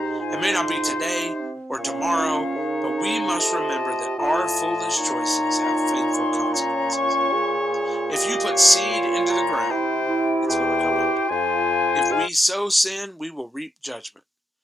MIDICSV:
0, 0, Header, 1, 6, 480
1, 0, Start_track
1, 0, Tempo, 796813
1, 1071, Time_signature, 4, 2, 24, 8
1, 2518, Tempo, 788436
1, 6358, Tempo, 808625
1, 7429, End_track
2, 0, Start_track
2, 0, Title_t, "Flute"
2, 0, Program_c, 0, 73
2, 0, Note_on_c, 0, 82, 75
2, 116, Note_off_c, 0, 82, 0
2, 123, Note_on_c, 0, 80, 85
2, 353, Note_on_c, 0, 84, 87
2, 362, Note_off_c, 0, 80, 0
2, 832, Note_off_c, 0, 84, 0
2, 1072, Note_on_c, 0, 77, 94
2, 1763, Note_off_c, 0, 77, 0
2, 1786, Note_on_c, 0, 82, 82
2, 2032, Note_on_c, 0, 81, 96
2, 2041, Note_off_c, 0, 82, 0
2, 2509, Note_off_c, 0, 81, 0
2, 2512, Note_on_c, 0, 81, 94
2, 2987, Note_on_c, 0, 82, 104
2, 2996, Note_off_c, 0, 81, 0
2, 3710, Note_on_c, 0, 84, 101
2, 3719, Note_off_c, 0, 82, 0
2, 3948, Note_on_c, 0, 82, 102
2, 3957, Note_off_c, 0, 84, 0
2, 4194, Note_on_c, 0, 85, 111
2, 4203, Note_off_c, 0, 82, 0
2, 4681, Note_off_c, 0, 85, 0
2, 4920, Note_on_c, 0, 77, 122
2, 5639, Note_on_c, 0, 82, 104
2, 5648, Note_off_c, 0, 77, 0
2, 5886, Note_on_c, 0, 79, 113
2, 5895, Note_off_c, 0, 82, 0
2, 6351, Note_off_c, 0, 79, 0
2, 6355, Note_on_c, 0, 79, 127
2, 6836, Note_on_c, 0, 80, 127
2, 6845, Note_off_c, 0, 79, 0
2, 7429, Note_off_c, 0, 80, 0
2, 7429, End_track
3, 0, Start_track
3, 0, Title_t, "Oboe"
3, 0, Program_c, 1, 68
3, 0, Note_on_c, 1, 72, 66
3, 115, Note_off_c, 1, 72, 0
3, 119, Note_on_c, 1, 72, 68
3, 900, Note_off_c, 1, 72, 0
3, 1073, Note_on_c, 1, 73, 64
3, 2028, Note_on_c, 1, 75, 68
3, 2037, Note_off_c, 1, 73, 0
3, 2517, Note_off_c, 1, 75, 0
3, 2522, Note_on_c, 1, 75, 68
3, 3002, Note_on_c, 1, 73, 76
3, 3011, Note_off_c, 1, 75, 0
3, 3952, Note_off_c, 1, 73, 0
3, 3955, Note_on_c, 1, 73, 86
3, 4906, Note_off_c, 1, 73, 0
3, 4919, Note_on_c, 1, 75, 84
3, 5158, Note_on_c, 1, 73, 83
3, 5167, Note_off_c, 1, 75, 0
3, 5879, Note_on_c, 1, 72, 87
3, 5889, Note_off_c, 1, 73, 0
3, 6258, Note_off_c, 1, 72, 0
3, 6361, Note_on_c, 1, 72, 84
3, 6834, Note_off_c, 1, 72, 0
3, 6851, Note_on_c, 1, 72, 87
3, 7326, Note_on_c, 1, 77, 93
3, 7335, Note_off_c, 1, 72, 0
3, 7429, Note_off_c, 1, 77, 0
3, 7429, End_track
4, 0, Start_track
4, 0, Title_t, "Clarinet"
4, 0, Program_c, 2, 71
4, 0, Note_on_c, 2, 63, 55
4, 97, Note_off_c, 2, 63, 0
4, 120, Note_on_c, 2, 63, 57
4, 900, Note_off_c, 2, 63, 0
4, 1079, Note_on_c, 2, 61, 58
4, 1547, Note_on_c, 2, 63, 63
4, 1556, Note_off_c, 2, 61, 0
4, 2036, Note_on_c, 2, 65, 65
4, 2045, Note_off_c, 2, 63, 0
4, 2517, Note_off_c, 2, 65, 0
4, 2520, Note_on_c, 2, 65, 65
4, 2987, Note_off_c, 2, 65, 0
4, 3002, Note_on_c, 2, 65, 69
4, 3936, Note_off_c, 2, 65, 0
4, 3955, Note_on_c, 2, 65, 72
4, 4906, Note_off_c, 2, 65, 0
4, 4916, Note_on_c, 2, 67, 75
4, 5407, Note_on_c, 2, 65, 93
4, 5417, Note_off_c, 2, 67, 0
4, 5877, Note_on_c, 2, 64, 79
4, 5886, Note_off_c, 2, 65, 0
4, 6110, Note_off_c, 2, 64, 0
4, 6114, Note_on_c, 2, 64, 80
4, 6350, Note_on_c, 2, 67, 89
4, 6360, Note_off_c, 2, 64, 0
4, 6530, Note_off_c, 2, 67, 0
4, 6603, Note_on_c, 2, 67, 91
4, 6834, Note_on_c, 2, 65, 79
4, 6843, Note_off_c, 2, 67, 0
4, 7310, Note_off_c, 2, 65, 0
4, 7314, Note_on_c, 2, 65, 99
4, 7429, Note_off_c, 2, 65, 0
4, 7429, End_track
5, 0, Start_track
5, 0, Title_t, "French horn"
5, 0, Program_c, 3, 60
5, 0, Note_on_c, 3, 67, 65
5, 119, Note_on_c, 3, 65, 53
5, 128, Note_off_c, 3, 67, 0
5, 606, Note_on_c, 3, 63, 56
5, 615, Note_off_c, 3, 65, 0
5, 843, Note_on_c, 3, 60, 55
5, 853, Note_off_c, 3, 63, 0
5, 1069, Note_off_c, 3, 60, 0
5, 1073, Note_on_c, 3, 61, 59
5, 1314, Note_on_c, 3, 65, 66
5, 1323, Note_off_c, 3, 61, 0
5, 1544, Note_on_c, 3, 70, 65
5, 1553, Note_off_c, 3, 65, 0
5, 1868, Note_off_c, 3, 70, 0
5, 2029, Note_on_c, 3, 69, 75
5, 2272, Note_on_c, 3, 67, 67
5, 2281, Note_off_c, 3, 69, 0
5, 2513, Note_on_c, 3, 65, 74
5, 2522, Note_off_c, 3, 67, 0
5, 2988, Note_off_c, 3, 65, 0
5, 2992, Note_on_c, 3, 63, 76
5, 3961, Note_on_c, 3, 61, 83
5, 3970, Note_off_c, 3, 63, 0
5, 4439, Note_on_c, 3, 68, 99
5, 4448, Note_off_c, 3, 61, 0
5, 4920, Note_on_c, 3, 67, 75
5, 4930, Note_off_c, 3, 68, 0
5, 5300, Note_off_c, 3, 67, 0
5, 5403, Note_on_c, 3, 65, 87
5, 5721, Note_off_c, 3, 65, 0
5, 5883, Note_on_c, 3, 64, 99
5, 6818, Note_off_c, 3, 64, 0
5, 6840, Note_on_c, 3, 65, 86
5, 7332, Note_on_c, 3, 68, 97
5, 7341, Note_off_c, 3, 65, 0
5, 7429, Note_off_c, 3, 68, 0
5, 7429, End_track
6, 0, Start_track
6, 0, Title_t, "Bassoon"
6, 0, Program_c, 4, 70
6, 0, Note_on_c, 4, 44, 54
6, 599, Note_on_c, 4, 48, 58
6, 608, Note_off_c, 4, 44, 0
6, 915, Note_off_c, 4, 48, 0
6, 1072, Note_on_c, 4, 46, 60
6, 1544, Note_on_c, 4, 49, 59
6, 1553, Note_off_c, 4, 46, 0
6, 2030, Note_off_c, 4, 49, 0
6, 2036, Note_on_c, 4, 48, 69
6, 2511, Note_off_c, 4, 48, 0
6, 2517, Note_on_c, 4, 45, 61
6, 2999, Note_on_c, 4, 46, 73
6, 3009, Note_off_c, 4, 45, 0
6, 4924, Note_off_c, 4, 46, 0
6, 4928, Note_on_c, 4, 46, 75
6, 5884, Note_on_c, 4, 48, 83
6, 5894, Note_off_c, 4, 46, 0
6, 6367, Note_on_c, 4, 40, 83
6, 6375, Note_off_c, 4, 48, 0
6, 6742, Note_off_c, 4, 40, 0
6, 6843, Note_on_c, 4, 41, 89
6, 7324, Note_on_c, 4, 44, 86
6, 7332, Note_off_c, 4, 41, 0
6, 7429, Note_off_c, 4, 44, 0
6, 7429, End_track
0, 0, End_of_file